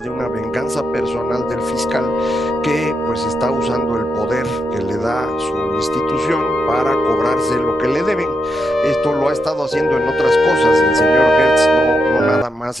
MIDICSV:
0, 0, Header, 1, 6, 480
1, 0, Start_track
1, 0, Key_signature, -3, "major"
1, 0, Tempo, 895522
1, 34, Time_signature, 12, 3, 24, 8
1, 996, Tempo, 803213
1, 2916, Tempo, 776197
1, 5796, Tempo, 837989
1, 6756, Tempo, 791557
1, 7371, End_track
2, 0, Start_track
2, 0, Title_t, "Flute"
2, 0, Program_c, 0, 73
2, 43, Note_on_c, 0, 82, 52
2, 2915, Note_on_c, 0, 84, 61
2, 2924, Note_off_c, 0, 82, 0
2, 5626, Note_off_c, 0, 84, 0
2, 5793, Note_on_c, 0, 82, 78
2, 7227, Note_on_c, 0, 80, 79
2, 7237, Note_off_c, 0, 82, 0
2, 7371, Note_off_c, 0, 80, 0
2, 7371, End_track
3, 0, Start_track
3, 0, Title_t, "Oboe"
3, 0, Program_c, 1, 68
3, 34, Note_on_c, 1, 75, 46
3, 2813, Note_off_c, 1, 75, 0
3, 2915, Note_on_c, 1, 75, 60
3, 5601, Note_off_c, 1, 75, 0
3, 5792, Note_on_c, 1, 79, 81
3, 7235, Note_on_c, 1, 77, 87
3, 7244, Note_off_c, 1, 79, 0
3, 7371, Note_off_c, 1, 77, 0
3, 7371, End_track
4, 0, Start_track
4, 0, Title_t, "French horn"
4, 0, Program_c, 2, 60
4, 34, Note_on_c, 2, 67, 82
4, 759, Note_on_c, 2, 72, 93
4, 767, Note_off_c, 2, 67, 0
4, 1474, Note_on_c, 2, 70, 69
4, 1483, Note_off_c, 2, 72, 0
4, 1708, Note_on_c, 2, 67, 63
4, 1717, Note_off_c, 2, 70, 0
4, 1947, Note_on_c, 2, 68, 70
4, 1956, Note_off_c, 2, 67, 0
4, 2190, Note_on_c, 2, 67, 79
4, 2199, Note_off_c, 2, 68, 0
4, 2578, Note_off_c, 2, 67, 0
4, 2680, Note_on_c, 2, 65, 76
4, 2919, Note_on_c, 2, 67, 96
4, 2928, Note_off_c, 2, 65, 0
4, 3467, Note_off_c, 2, 67, 0
4, 3629, Note_on_c, 2, 68, 93
4, 4817, Note_off_c, 2, 68, 0
4, 5076, Note_on_c, 2, 74, 119
4, 5553, Note_on_c, 2, 72, 94
4, 5562, Note_off_c, 2, 74, 0
4, 5791, Note_off_c, 2, 72, 0
4, 5795, Note_on_c, 2, 70, 127
4, 6520, Note_on_c, 2, 75, 127
4, 6528, Note_off_c, 2, 70, 0
4, 7111, Note_off_c, 2, 75, 0
4, 7115, Note_on_c, 2, 72, 113
4, 7234, Note_on_c, 2, 74, 120
4, 7243, Note_off_c, 2, 72, 0
4, 7371, Note_off_c, 2, 74, 0
4, 7371, End_track
5, 0, Start_track
5, 0, Title_t, "Clarinet"
5, 0, Program_c, 3, 71
5, 32, Note_on_c, 3, 58, 53
5, 2890, Note_off_c, 3, 58, 0
5, 2913, Note_on_c, 3, 63, 64
5, 5600, Note_off_c, 3, 63, 0
5, 5798, Note_on_c, 3, 63, 86
5, 7231, Note_on_c, 3, 60, 75
5, 7240, Note_off_c, 3, 63, 0
5, 7371, Note_off_c, 3, 60, 0
5, 7371, End_track
6, 0, Start_track
6, 0, Title_t, "Bassoon"
6, 0, Program_c, 4, 70
6, 31, Note_on_c, 4, 39, 58
6, 2889, Note_off_c, 4, 39, 0
6, 2911, Note_on_c, 4, 39, 68
6, 5599, Note_off_c, 4, 39, 0
6, 5789, Note_on_c, 4, 39, 89
6, 7208, Note_off_c, 4, 39, 0
6, 7232, Note_on_c, 4, 44, 91
6, 7371, Note_off_c, 4, 44, 0
6, 7371, End_track
0, 0, End_of_file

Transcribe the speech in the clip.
de una venganza personal del fiscal que pues está usando el poder que le da su institución para cobrarse lo que le deben. Esto lo ha estado haciendo en otras cosas, el señor Gertz no, no nada más